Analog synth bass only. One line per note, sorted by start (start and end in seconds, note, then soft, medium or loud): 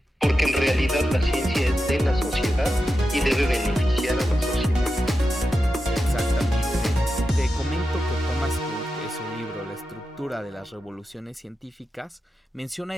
0.34 0.42 D#2 medium
0.56 0.64 D#2 medium
0.78 0.87 D#2 medium
1.00 1.09 D#2 medium
1.22 1.31 D#1 medium
1.44 1.53 D#2 medium
1.66 1.75 D#2 medium
1.89 1.97 D#2 medium
2.11 2.19 G#1 medium
2.33 2.41 G#1 medium
2.55 2.63 G#1 medium
2.77 2.85 G#1 medium
2.99 3.07 G#2 medium
3.21 3.29 G#1 medium
3.43 3.51 G#1 medium
3.65 3.73 G#1 medium
3.87 3.95 B1 medium
4.09 4.17 B1 medium
4.31 4.39 B1 medium
4.53 4.62 B1 medium
4.75 4.84 F#1 medium
4.97 5.06 B1 medium
5.19 5.28 B1 medium
5.41 5.50 B1 medium
5.64 5.72 A#1 medium
5.86 5.94 A#1 medium
6.08 6.16 A#1 medium
6.30 6.38 A#1 medium
6.52 6.60 A#2 medium
6.74 6.82 A#1 medium
6.96 7.04 A#2 medium
7.18 7.26 A#1 medium
7.29 8.57 D#2 loud